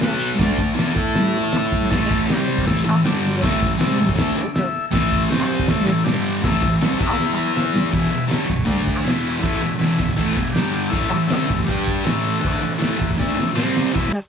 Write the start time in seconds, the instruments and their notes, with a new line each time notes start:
0.01 distorted electric guitar B2 F#3 B3, transistor combo organ F#4 B4 F#5, snare, open hi-hat
0.38 distorted electric guitar D3 A3 D4, transistor combo organ A4 D5 A5, kick, snare, open hi-hat
0.58 distorted electric guitar D3 A3, kick
0.74 distorted electric guitar E3 B3 E4, transistor combo organ D5, open hi-hat
0.79 transistor combo organ A4 A5, snare
0.94 distorted electric guitar A3 E4 A4, transistor combo organ A4 E5 A5, kick
1.15 snare, open hi-hat
1.32 transistor combo organ A4 E5 A5
1.51 transistor combo organ A4 E5 A5, snare, open hi-hat
1.71 transistor combo organ E5, kick
1.90 distorted electric guitar A2 E3 A3, transistor combo organ A4 E5 A5, kick, snare, crash
2.11 kick
2.27 distorted electric guitar C3 G3 C4, snare, open hi-hat
2.31 transistor combo organ G4 C5 G5
2.58 kick
2.66 distorted electric guitar A2 E3 A3, transistor combo organ E4 A4 E5, kick, snare, open hi-hat
2.85 distorted electric guitar A2 E3, transistor combo organ E4 A4 E5
3.04 distorted electric guitar G2 D3 G3, transistor combo organ D4 G4 D5, snare, open hi-hat
3.41 distorted electric guitar A2 E3 A3, transistor combo organ E4 A4 E5, kick, snare, open hi-hat
3.60 distorted electric guitar A2 E3, kick
3.79 distorted electric guitar C3 G3 C4, transistor combo organ E4 A4 E5, snare, open hi-hat
3.98 distorted electric guitar A2 E3
4.09 kick
4.16 distorted electric guitar D3 A3 D4, transistor combo organ E4, kick, snare, open hi-hat
4.21 transistor combo organ A4 E5
4.35 transistor combo organ E4 A4 D5
4.54 transistor combo organ E4 A4 E5, snare, open hi-hat
4.91 distorted electric guitar A2 E3 A3, transistor combo organ E4 A4 E5, kick, snare, open hi-hat
5.12 kick
5.30 distorted electric guitar C3 G3 C4, transistor combo organ G4 C5 G5, snare, open hi-hat
5.60 kick
5.67 distorted electric guitar A2 E3 A3, transistor combo organ E4 A4 E5, kick, snare, open hi-hat
5.87 distorted electric guitar A2 E3, transistor combo organ E4 A4 E5
6.04 distorted electric guitar G2, transistor combo organ D4 G4 D5, snare, open hi-hat
6.08 distorted electric guitar D3 G3
6.42 distorted electric guitar A2 E3 A3, transistor combo organ E4 A4 E5, kick, snare, open hi-hat
6.63 distorted electric guitar A2 E3, kick
6.80 distorted electric guitar C3 G3 C4, transistor combo organ E4 A4 C#5, snare, open hi-hat
6.98 distorted electric guitar E3 B3 E4, transistor combo organ B4 E5, kick
7.03 transistor combo organ E4
7.20 snare
7.37 transistor combo organ E4 B4 E5 B5
7.45 transistor combo organ G#5
7.55 transistor combo organ E4 B4 E5 F#5, snare
7.75 transistor combo organ E5, snare
7.91 distorted electric guitar E2 B2 E3, transistor combo organ G#4 B4, kick, crash
7.96 transistor combo organ E5
8.10 distorted electric guitar E2 B2
8.28 distorted electric guitar G2 D3 G3, snare, crash
8.33 transistor combo organ G#4 B4 C#5
8.47 distorted electric guitar E2 B2, kick
8.59 kick
8.65 distorted electric guitar D3 A3 D4, transistor combo organ D4 A4 D5, kick, crash
8.87 kick
9.01 distorted electric guitar E2, transistor combo organ E4 G#4 B4
9.05 distorted electric guitar B2 E3, snare, crash
9.40 distorted electric guitar A2 E3 A3, transistor combo organ E4 G#4 B4, kick
9.44 crash
9.62 distorted electric guitar E2 B2
9.79 distorted electric guitar E2 B2 E3, transistor combo organ E4 G#4 B4, snare, crash
9.99 distorted electric guitar E2 B2, kick
10.09 kick
10.16 distorted electric guitar A2 E3 A3, transistor combo organ E4 G#4 B4, kick, crash
10.36 distorted electric guitar E2 B2, transistor combo organ G#5, kick
10.51 transistor combo organ D4 G4 D5 G5
10.55 distorted electric guitar G2 D3 G3, snare, crash
10.88 distorted electric guitar A2 E3, transistor combo organ E4 A4 E5
10.92 distorted electric guitar A3, kick, crash
11.10 distorted electric guitar A2 E3
11.27 distorted electric guitar C3 G3 C4, transistor combo organ E4 A4 E5, snare, crash
11.48 distorted electric guitar A2 E3, kick
11.60 kick
11.64 distorted electric guitar G3, transistor combo organ D4 G4 D5, crash
11.68 distorted electric guitar D4 G4, kick
11.88 kick
12.04 distorted electric guitar A2 E3 A3, transistor combo organ E4 A4 E5, snare, crash
12.39 distorted electric guitar D3 A3 D4, transistor combo organ E4 A4 F#5
12.45 kick, crash
12.60 distorted electric guitar A2 E3
12.78 distorted electric guitar A2 E3 A3, transistor combo organ E4 A4 F#5, crash
12.82 snare
12.97 distorted electric guitar A2 E3
13.01 kick
13.11 kick
13.18 distorted electric guitar D3 A3 D4, transistor combo organ E4 A4, kick, snare
13.22 transistor combo organ E5
13.36 distorted electric guitar A2 E3, snare
13.55 distorted electric guitar C3 G3 C4, transistor combo organ C4 G4 C5, snare
13.77 snare
13.93 distorted electric guitar E2 B2 E3, transistor combo organ E4 G#4, kick, crash
13.97 transistor combo organ B4